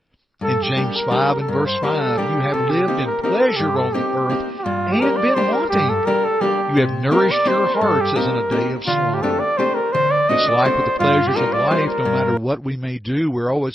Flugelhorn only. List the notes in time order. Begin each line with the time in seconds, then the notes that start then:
0.43 A4
0.62 G4
0.96 A#4
1.13 A#4
1.41 A4
1.49 A#4
1.66 C5
1.84 A#4
2.00 A4
2.18 G4
2.53 A4
2.70 G4
3.06 A#4
3.22 A#4
3.48 A4
3.56 G4
3.76 A4
3.93 G4
4.58 G4
4.64 F4
4.92 G4
5.00 A#4
5.17 D5
5.34 C5
5.53 A#4
5.69 G4
5.89 A4
6.05 A#4
6.24 A4
6.41 G4
7.13 A#4
7.31 D5
7.48 C5
7.75 A#4
7.82 A4
8.01 G4
8.16 A#4
8.87 F4
9.14 G4
9.22 A4
9.40 D5
9.58 C5
9.75 A#4
9.92 C5
10.11 D5
10.29 D#5
10.48 D5
10.64 C5
11.00 F4
11.28 G4
11.36 A#4
11.53 D5
11.68 C5
11.87 A#4